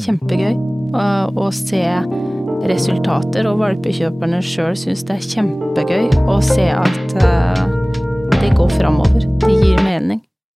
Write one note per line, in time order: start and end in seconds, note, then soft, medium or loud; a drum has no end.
0.22 2.76 C3 medium
0.26 2.78 G3 medium
0.30 1.72 A#3 medium
0.35 1.73 D#4 medium
1.75 1.94 A#3 soft
1.75 1.94 D#4 medium
1.95 2.10 C4 medium
1.95 2.09 F4 medium
2.12 2.46 D4 soft
2.12 2.45 G4 medium
2.48 2.68 D#4 medium
2.48 2.67 A4 medium
2.69 3.03 F4 medium
2.69 3.03 A#4 medium
2.77 5.69 C3 medium
2.81 5.71 F3 medium
2.86 5.73 A3 medium
2.90 5.39 D#4 medium
5.40 5.60 D4 soft
5.40 5.60 G4 medium
5.61 5.76 D#4 medium
5.61 5.75 A4 medium
5.77 5.97 G4 medium
5.77 5.96 C5 medium
5.98 6.15 D#4 soft
5.98 6.32 A4 medium
6.10 6.66 C2 loud
6.10 7.16 C3 medium
6.10 7.17 G3 medium
6.10 kick medium
6.10 closed hi-hat medium
6.14 7.18 A#3 medium
6.14 7.19 D#4 medium
6.48 7.19 C5 medium
6.48 closed hi-hat medium
6.85 snare loud
6.85 closed hi-hat medium
7.20 8.27 A#1 medium
7.20 8.49 A#4 medium
7.20 kick medium
7.20 closed hi-hat medium
7.56 closed hi-hat medium
7.94 closed hi-hat medium
8.29 8.65 G1 medium
8.29 8.58 C3 medium
8.29 8.59 G3 medium
8.29 snare loud
8.29 closed hi-hat medium
8.33 8.60 A#3 medium
8.33 8.61 C4 medium
8.51 kick medium
8.65 9.85 F3 medium
8.65 9.86 A3 medium
8.69 9.02 C2 medium
8.69 9.88 D#4 medium
8.69 closed hi-hat medium
9.04 9.59 C2 medium
9.04 kick loud
9.04 closed hi-hat medium
9.40 9.90 A4 medium
9.40 closed hi-hat medium
9.62 kick medium
9.78 snare loud
9.78 closed hi-hat medium